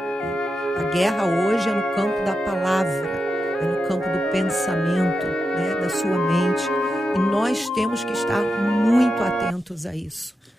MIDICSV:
0, 0, Header, 1, 6, 480
1, 0, Start_track
1, 0, Key_signature, -5, "major"
1, 0, Tempo, 1094891
1, 447, Tempo, 1027397
1, 927, Tempo, 972447
1, 1898, Time_signature, 4, 2, 24, 8
1, 3807, Tempo, 1023891
1, 4568, End_track
2, 0, Start_track
2, 0, Title_t, "Flute"
2, 0, Program_c, 0, 73
2, 0, Note_on_c, 0, 80, 50
2, 88, Note_on_c, 0, 77, 44
2, 94, Note_off_c, 0, 80, 0
2, 205, Note_on_c, 0, 80, 45
2, 212, Note_off_c, 0, 77, 0
2, 333, Note_on_c, 0, 77, 45
2, 340, Note_off_c, 0, 80, 0
2, 446, Note_off_c, 0, 77, 0
2, 449, Note_on_c, 0, 80, 43
2, 569, Note_on_c, 0, 77, 46
2, 576, Note_off_c, 0, 80, 0
2, 686, Note_on_c, 0, 80, 47
2, 693, Note_off_c, 0, 77, 0
2, 801, Note_on_c, 0, 77, 49
2, 808, Note_off_c, 0, 80, 0
2, 920, Note_off_c, 0, 77, 0
2, 923, Note_on_c, 0, 80, 46
2, 1038, Note_on_c, 0, 77, 41
2, 1045, Note_off_c, 0, 80, 0
2, 1164, Note_on_c, 0, 80, 45
2, 1171, Note_off_c, 0, 77, 0
2, 1286, Note_on_c, 0, 77, 49
2, 1294, Note_off_c, 0, 80, 0
2, 1407, Note_off_c, 0, 77, 0
2, 1410, Note_on_c, 0, 80, 45
2, 1533, Note_on_c, 0, 77, 42
2, 1540, Note_off_c, 0, 80, 0
2, 1658, Note_on_c, 0, 80, 44
2, 1666, Note_off_c, 0, 77, 0
2, 1778, Note_on_c, 0, 77, 47
2, 1785, Note_off_c, 0, 80, 0
2, 1885, Note_off_c, 0, 77, 0
2, 1888, Note_on_c, 0, 78, 53
2, 2004, Note_on_c, 0, 75, 46
2, 2012, Note_off_c, 0, 78, 0
2, 2121, Note_on_c, 0, 78, 48
2, 2128, Note_off_c, 0, 75, 0
2, 2245, Note_on_c, 0, 75, 48
2, 2252, Note_off_c, 0, 78, 0
2, 2354, Note_off_c, 0, 75, 0
2, 2357, Note_on_c, 0, 78, 51
2, 2477, Note_on_c, 0, 75, 47
2, 2484, Note_off_c, 0, 78, 0
2, 2589, Note_on_c, 0, 78, 54
2, 2596, Note_off_c, 0, 75, 0
2, 2711, Note_on_c, 0, 75, 52
2, 2719, Note_off_c, 0, 78, 0
2, 2830, Note_off_c, 0, 75, 0
2, 2832, Note_on_c, 0, 80, 53
2, 2955, Note_on_c, 0, 84, 48
2, 2963, Note_off_c, 0, 80, 0
2, 3076, Note_on_c, 0, 80, 49
2, 3084, Note_off_c, 0, 84, 0
2, 3202, Note_on_c, 0, 84, 48
2, 3209, Note_off_c, 0, 80, 0
2, 3322, Note_off_c, 0, 84, 0
2, 3329, Note_on_c, 0, 80, 49
2, 3450, Note_on_c, 0, 84, 50
2, 3457, Note_off_c, 0, 80, 0
2, 3573, Note_on_c, 0, 80, 46
2, 3580, Note_off_c, 0, 84, 0
2, 3694, Note_on_c, 0, 84, 43
2, 3702, Note_off_c, 0, 80, 0
2, 3810, Note_off_c, 0, 84, 0
2, 3815, Note_on_c, 0, 80, 55
2, 3932, Note_on_c, 0, 82, 47
2, 3939, Note_off_c, 0, 80, 0
2, 4051, Note_on_c, 0, 80, 51
2, 4058, Note_off_c, 0, 82, 0
2, 4177, Note_on_c, 0, 82, 46
2, 4184, Note_off_c, 0, 80, 0
2, 4288, Note_off_c, 0, 82, 0
2, 4291, Note_on_c, 0, 80, 46
2, 4411, Note_on_c, 0, 82, 51
2, 4418, Note_off_c, 0, 80, 0
2, 4517, Note_on_c, 0, 80, 51
2, 4524, Note_off_c, 0, 82, 0
2, 4568, Note_off_c, 0, 80, 0
2, 4568, End_track
3, 0, Start_track
3, 0, Title_t, "Clarinet"
3, 0, Program_c, 1, 71
3, 0, Note_on_c, 1, 68, 72
3, 449, Note_on_c, 1, 77, 86
3, 456, Note_off_c, 1, 68, 0
3, 923, Note_on_c, 1, 75, 75
3, 931, Note_off_c, 1, 77, 0
3, 1164, Note_on_c, 1, 73, 70
3, 1171, Note_off_c, 1, 75, 0
3, 1407, Note_on_c, 1, 70, 82
3, 1415, Note_off_c, 1, 73, 0
3, 1657, Note_on_c, 1, 72, 68
3, 1664, Note_off_c, 1, 70, 0
3, 1892, Note_off_c, 1, 72, 0
3, 1895, Note_on_c, 1, 73, 83
3, 2130, Note_on_c, 1, 72, 77
3, 2138, Note_off_c, 1, 73, 0
3, 2369, Note_on_c, 1, 70, 78
3, 2376, Note_off_c, 1, 72, 0
3, 2838, Note_on_c, 1, 68, 85
3, 2845, Note_off_c, 1, 70, 0
3, 3666, Note_off_c, 1, 68, 0
3, 3805, Note_on_c, 1, 70, 81
3, 4290, Note_on_c, 1, 77, 87
3, 4297, Note_off_c, 1, 70, 0
3, 4568, Note_off_c, 1, 77, 0
3, 4568, End_track
4, 0, Start_track
4, 0, Title_t, "Oboe"
4, 0, Program_c, 2, 68
4, 0, Note_on_c, 2, 65, 70
4, 448, Note_on_c, 2, 73, 75
4, 455, Note_off_c, 2, 65, 0
4, 937, Note_on_c, 2, 72, 65
4, 944, Note_off_c, 2, 73, 0
4, 1174, Note_on_c, 2, 70, 65
4, 1181, Note_off_c, 2, 72, 0
4, 1416, Note_on_c, 2, 66, 63
4, 1423, Note_off_c, 2, 70, 0
4, 1669, Note_on_c, 2, 68, 54
4, 1676, Note_off_c, 2, 66, 0
4, 1831, Note_off_c, 2, 68, 0
4, 1900, Note_on_c, 2, 70, 67
4, 2137, Note_on_c, 2, 68, 71
4, 2145, Note_off_c, 2, 70, 0
4, 2369, Note_on_c, 2, 66, 68
4, 2376, Note_off_c, 2, 68, 0
4, 2848, Note_on_c, 2, 63, 79
4, 2855, Note_off_c, 2, 66, 0
4, 3671, Note_off_c, 2, 63, 0
4, 3806, Note_on_c, 2, 65, 76
4, 4274, Note_off_c, 2, 65, 0
4, 4291, Note_on_c, 2, 73, 73
4, 4568, Note_off_c, 2, 73, 0
4, 4568, End_track
5, 0, Start_track
5, 0, Title_t, "French horn"
5, 0, Program_c, 3, 60
5, 0, Note_on_c, 3, 68, 55
5, 94, Note_on_c, 3, 65, 46
5, 100, Note_off_c, 3, 68, 0
5, 210, Note_on_c, 3, 68, 42
5, 217, Note_off_c, 3, 65, 0
5, 335, Note_on_c, 3, 65, 44
5, 341, Note_off_c, 3, 68, 0
5, 451, Note_off_c, 3, 65, 0
5, 460, Note_on_c, 3, 68, 52
5, 591, Note_on_c, 3, 65, 46
5, 598, Note_off_c, 3, 68, 0
5, 702, Note_on_c, 3, 68, 43
5, 709, Note_off_c, 3, 65, 0
5, 821, Note_on_c, 3, 65, 39
5, 828, Note_off_c, 3, 68, 0
5, 932, Note_off_c, 3, 65, 0
5, 939, Note_on_c, 3, 68, 56
5, 1056, Note_on_c, 3, 65, 47
5, 1063, Note_off_c, 3, 68, 0
5, 1172, Note_on_c, 3, 68, 43
5, 1179, Note_off_c, 3, 65, 0
5, 1298, Note_on_c, 3, 65, 45
5, 1305, Note_off_c, 3, 68, 0
5, 1419, Note_off_c, 3, 65, 0
5, 1425, Note_on_c, 3, 68, 50
5, 1549, Note_on_c, 3, 65, 47
5, 1557, Note_off_c, 3, 68, 0
5, 1664, Note_on_c, 3, 68, 50
5, 1672, Note_off_c, 3, 65, 0
5, 1786, Note_on_c, 3, 65, 47
5, 1793, Note_off_c, 3, 68, 0
5, 1901, Note_off_c, 3, 65, 0
5, 1912, Note_on_c, 3, 61, 57
5, 2023, Note_on_c, 3, 63, 49
5, 2031, Note_off_c, 3, 61, 0
5, 2142, Note_on_c, 3, 61, 45
5, 2149, Note_off_c, 3, 63, 0
5, 2252, Note_on_c, 3, 63, 49
5, 2260, Note_off_c, 3, 61, 0
5, 2367, Note_off_c, 3, 63, 0
5, 2370, Note_on_c, 3, 61, 49
5, 2494, Note_on_c, 3, 63, 51
5, 2502, Note_off_c, 3, 61, 0
5, 2609, Note_on_c, 3, 61, 54
5, 2616, Note_off_c, 3, 63, 0
5, 2728, Note_on_c, 3, 63, 47
5, 2735, Note_off_c, 3, 61, 0
5, 2841, Note_off_c, 3, 63, 0
5, 2844, Note_on_c, 3, 63, 59
5, 2962, Note_on_c, 3, 60, 48
5, 2969, Note_off_c, 3, 63, 0
5, 3073, Note_on_c, 3, 63, 49
5, 3080, Note_off_c, 3, 60, 0
5, 3192, Note_on_c, 3, 60, 50
5, 3200, Note_off_c, 3, 63, 0
5, 3317, Note_off_c, 3, 60, 0
5, 3321, Note_on_c, 3, 63, 58
5, 3446, Note_on_c, 3, 60, 52
5, 3454, Note_off_c, 3, 63, 0
5, 3560, Note_on_c, 3, 63, 55
5, 3568, Note_off_c, 3, 60, 0
5, 3677, Note_on_c, 3, 60, 49
5, 3684, Note_off_c, 3, 63, 0
5, 3796, Note_off_c, 3, 60, 0
5, 3799, Note_on_c, 3, 58, 56
5, 3914, Note_on_c, 3, 61, 49
5, 3921, Note_off_c, 3, 58, 0
5, 4032, Note_on_c, 3, 58, 47
5, 4039, Note_off_c, 3, 61, 0
5, 4160, Note_on_c, 3, 61, 49
5, 4167, Note_off_c, 3, 58, 0
5, 4280, Note_off_c, 3, 61, 0
5, 4283, Note_on_c, 3, 58, 53
5, 4398, Note_on_c, 3, 61, 46
5, 4405, Note_off_c, 3, 58, 0
5, 4511, Note_on_c, 3, 58, 47
5, 4518, Note_off_c, 3, 61, 0
5, 4568, Note_off_c, 3, 58, 0
5, 4568, End_track
6, 0, Start_track
6, 0, Title_t, "Bassoon"
6, 0, Program_c, 4, 70
6, 0, Note_on_c, 4, 49, 56
6, 2821, Note_off_c, 4, 49, 0
6, 2845, Note_on_c, 4, 49, 66
6, 3653, Note_off_c, 4, 49, 0
6, 3803, Note_on_c, 4, 46, 65
6, 4568, Note_off_c, 4, 46, 0
6, 4568, End_track
0, 0, End_of_file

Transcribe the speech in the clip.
né? A guerra hoje é no campo da palavra, é no campo do pensamento, né? da sua mente. E nós temos que estar muito atentos a isso